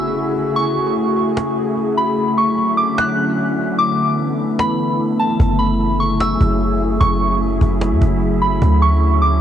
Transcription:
Already playing: C#3 A3 E4 F#4 G#4 E5 E6, impact
0.16 cajon slap
0.37 cajon slap
0.56 C#6, cajon slap
0.77 cajon slap
0.97 cajon slap
1.37 cajon slap
1.57 cajon slap
1.77 cajon slap
1.97 B5, cajon slap
2.17 D3 F#3 C#4 E4 F#4, cajon slap
2.38 C#6, cajon slap
2.58 cajon slap
2.77 D6
2.98 F#6, cajon slap
3.18 cajon slap
3.38 cajon slap
3.59 cajon slap
3.79 E3 B3 D4 A4 D6, cajon slap
3.99 cajon slap
4.19 cajon slap
4.59 B5, cajon slap
4.80 cajon slap
4.99 cajon slap
5.20 A5, cajon slap
5.25 cajon slap
5.30 cajon slap
5.35 cajon slap
5.40 F#1 C#3 F#3 A3 G#4 E5, cajon bass
5.59 B5, cajon slap
5.80 cajon slap
6.00 C#6
6.20 E6, cajon slap
6.41 F#1, cajon bass
6.60 cajon slap
6.81 cajon slap
7.01 F#1 C#6, cajon bass
7.21 cajon slap
7.41 cajon slap
7.61 F#1, cajon bass
7.81 cajon slap
7.91 F#2
8.02 F#1, cajon bass
8.22 cajon slap
8.42 B5, cajon slap
8.62 D2 D3 A3 C#4 F#4, cajon bass
8.82 C#6, cajon slap
9.02 cajon slap
9.22 D6

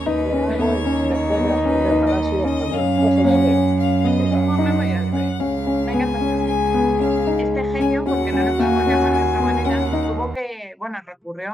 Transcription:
0.06 D#2 D#4 B4
0.33 C#4
0.59 B3 C#5
0.86 C#4
1.13 C#5
1.38 B3
1.65 C#4 B4
1.91 D#4
2.06 D#5
2.44 C#4 D#5
2.71 F#2 C#4 F5
2.98 C#4
3.24 A#3 F#5
3.51 C#4
3.79 F5
4.04 B3 D#5
4.31 C#4 F#5
4.58 D#4
5.13 C#4 F#5
5.39 C#2 C#4 G#4 F5
5.67 C#4
5.93 B3 G#5
6.21 C#4
6.46 G#5
6.74 B3
7.00 C#4 F5
7.27 D#4
7.79 C#4 G#5
8.06 D#2 C#4 F#4 F#5
8.33 C#4
8.59 A#3 G#5
8.86 C#4
9.13 G#5
9.40 B3
9.65 C#4 F#5
9.93 D#4

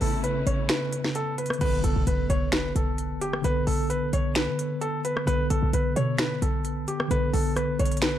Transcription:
Already playing: C#3 A3 B3 C#4 E4 A4
0.01 A1 A4, open hi-hat
0.24 B4, closed hi-hat
0.47 A1 C#5, closed hi-hat
0.69 B4, finger snap, snare, closed hi-hat
0.93 closed hi-hat
1.04 snare
1.15 A4, closed hi-hat
1.38 B4, closed hi-hat
1.46 closed hi-hat
1.50 cross-stick, closed hi-hat
1.59 B1 D3 B3 B4, closed hi-hat, crash, impact
1.63 A4
1.84 B1 A4, closed hi-hat
1.96 B1
2.07 B1 B4, closed hi-hat
2.30 B1 C#5, closed hi-hat
2.52 B4, finger snap, snare, closed hi-hat
2.76 B1 A4, closed hi-hat
2.98 closed hi-hat
3.21 G4, closed hi-hat
3.33 cross-stick
3.42 B1 D3 B3 B4, closed hi-hat
3.47 A4
3.67 B1 A4, open hi-hat
3.90 B4, closed hi-hat
4.13 B1 C#5, closed hi-hat
4.35 B4, finger snap, snare, closed hi-hat
4.48 D3
4.59 closed hi-hat
4.81 A4, closed hi-hat
5.05 B4, closed hi-hat
5.17 cross-stick
5.25 B1 D3 B3 B4, closed hi-hat
5.30 A4
5.50 B1 A4, closed hi-hat
5.63 B1
5.73 B1 B4, closed hi-hat
5.96 B2 C#5, closed hi-hat
6.18 B4, finger snap, snare, closed hi-hat
6.42 B1 A4, closed hi-hat
6.65 closed hi-hat
6.88 G4, closed hi-hat
7.00 cross-stick
7.08 B1 D3 B3 B4, closed hi-hat
7.13 A4
7.33 B1 A4, open hi-hat
7.56 B4, cross-stick, closed hi-hat
7.79 B1 C#5, closed hi-hat
7.85 closed hi-hat
7.92 closed hi-hat
7.97 closed hi-hat
8.02 B4, finger snap, snare, closed hi-hat

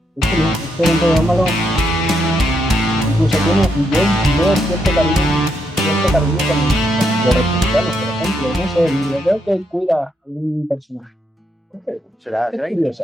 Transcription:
0.22 A1 A2, kick, ride
0.53 muted distorted electric guitar stroke, muted overdriven electric guitar stroke, muted picked electric bass stroke, ride
0.84 D2 D3, snare, ride
1.15 A1 A2, kick, ride
1.47 A1 A2, ride
1.78 E2 E3, kick, ride
2.09 snare, ride
2.40 C2 C3, kick, ride
2.70 A1 A2, kick, ride
3.01 A1 A2, ride
3.32 G1 G2, snare, ride
3.63 muted distorted electric guitar stroke, muted picked electric bass stroke, muted overdriven electric guitar stroke, kick, ride
3.93 A1 A2, ride
4.23 D2 D3, kick, ride
4.42 snare
4.55 A1 A2, snare, ride
4.85 E2 E3, kick, ride
5.16 D2 D3, kick, ride
5.47 muted distorted electric guitar stroke, muted picked electric bass stroke, muted overdriven electric guitar stroke, ride
5.77 G2 G3, snare, ride
6.08 D2 D3, kick, ride
6.39 D2 D3, ride
6.70 A2 A3, kick, ride
7.01 snare, ride
7.31 F2 F3, kick, ride
7.62 A2 A3, kick, ride
7.93 ride
8.24 D2 D3, snare, ride
8.55 F2 F3, kick, ride
8.86 D2 D3, snare
9.01 snare
9.16 F2 F3, high tom
9.32 high tom
9.47 G#2 G#3, mid tom
9.62 mid tom
9.77 floor tom
9.94 floor tom

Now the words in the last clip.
Este no, este dentro de lo malo, incluso tiene, yo veo cierto cariño, cierto cariño con, con los republicanos, por ejemplo. No sé, le veo que cuida a algún personaje. Será, será curiosa.